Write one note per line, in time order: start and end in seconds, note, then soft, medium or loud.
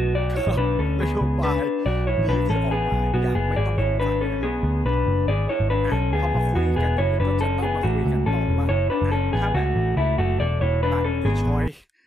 0.00 0.39 B1 medium
0.00 0.15 B3 medium
0.00 0.15 F#4 medium
0.15 0.37 F#4 medium
0.15 0.36 D5 medium
0.37 0.58 E4 medium
0.37 0.57 C#5 medium
0.47 0.56 A1 medium
0.57 0.76 B1 medium
0.57 0.79 D4 medium
0.57 0.79 B4 medium
0.79 1.15 D2 medium
0.79 1.01 C#4 medium
0.79 1.00 A4 medium
1.00 1.41 B3 medium
1.00 1.40 G#4 medium
1.21 1.58 C#2 medium
1.43 1.84 D4 soft
1.43 1.83 B4 medium
1.86 2.13 B1 medium
1.86 2.08 F#4 medium
1.86 2.07 D5 medium
2.07 2.29 E4 soft
2.07 2.28 C#5 medium
2.18 2.27 A1 medium
2.28 2.46 B1 medium
2.28 2.50 D4 medium
2.28 2.49 B4 medium
2.50 2.86 A1 medium
2.50 2.72 C#4 medium
2.50 2.71 A4 medium
2.71 3.12 B3 medium
2.71 3.11 G#4 medium
2.92 3.10 B1 medium
3.13 3.32 B1 medium
3.13 3.35 B3 medium
3.13 3.35 F#4 medium
3.35 3.54 F#1 medium
3.35 3.57 B3 medium
3.35 3.56 G#4 medium
3.56 3.75 G#1 medium
3.56 3.78 G#4 medium
3.56 3.77 D5 medium
3.78 4.42 G#1 loud
3.78 4.00 E4 soft
3.78 3.99 C#5 medium
4.00 4.21 D4 medium
4.00 4.21 B4 medium
4.21 4.43 C#4 medium
4.21 4.42 A4 medium
4.42 4.60 B1 loud
4.42 4.83 B3 medium
4.42 4.83 G#4 medium
4.63 4.82 D2 medium
4.85 5.03 B1 medium
4.85 5.26 D4 soft
4.85 5.26 B4 medium
5.07 5.25 F#1 medium
5.28 5.46 G#1 medium
5.28 5.50 G#4 medium
5.28 5.49 D5 medium
5.49 5.70 E4 medium
5.49 5.70 C#5 medium
5.60 5.87 G#1 medium
5.70 5.92 D4 medium
5.70 5.91 B4 medium
5.92 6.13 B1 medium
5.92 6.14 C#4 medium
5.92 6.12 A4 medium
6.13 6.31 D2 medium
6.13 6.54 B3 medium
6.13 6.53 G#4 medium
6.35 6.53 B1 medium
6.55 6.74 E2 medium
6.55 6.76 B3 medium
6.55 6.77 F#4 medium
6.76 6.95 E1 medium
6.76 6.99 B3 medium
6.76 6.98 G#4 medium
6.98 7.17 F#1 medium
6.98 7.20 E4 medium
6.98 7.19 C#5 medium
7.20 7.81 F#1 loud
7.20 7.41 D4 medium
7.20 7.40 B4 medium
7.41 7.63 C#4 medium
7.41 7.62 A4 medium
7.62 7.83 B3 medium
7.62 7.84 G#4 medium
7.83 8.02 A1 medium
7.83 8.24 A3 medium
7.83 8.24 F#4 medium
8.05 8.24 C#2 loud
8.26 8.45 A1 medium
8.26 8.67 C#4 soft
8.26 8.67 A4 medium
8.48 8.66 E1 medium
8.69 8.88 F#1 medium
8.69 8.91 E4 medium
8.69 8.90 C#5 medium
8.90 9.12 D4 medium
8.90 9.11 B4 medium
9.02 9.29 F#1 medium
9.12 9.33 C#4 medium
9.12 9.33 A4 medium
9.33 9.52 A1 medium
9.33 9.55 B3 medium
9.33 9.54 G#4 medium
9.54 9.73 C#2 medium
9.54 9.95 A3 medium
9.54 9.95 F#4 medium
9.76 9.94 A1 medium
9.97 10.15 C#2 medium
9.97 10.18 A3 medium
9.97 10.18 E4 medium
10.18 10.37 F#1 medium
10.18 10.40 A3 medium
10.18 10.39 F#4 medium
10.40 10.58 E1 medium
10.40 10.62 A4 medium
10.40 10.61 D5 medium
10.61 11.22 E1 loud
10.61 10.83 E4 medium
10.61 10.83 C#5 medium
10.83 11.05 D4 medium
10.83 11.04 B4 medium
11.04 11.26 C#4 medium
11.04 11.25 A4 medium
11.25 11.43 G#1 medium
11.25 11.66 B3 medium
11.25 11.65 G#4 medium
11.46 11.68 A1 medium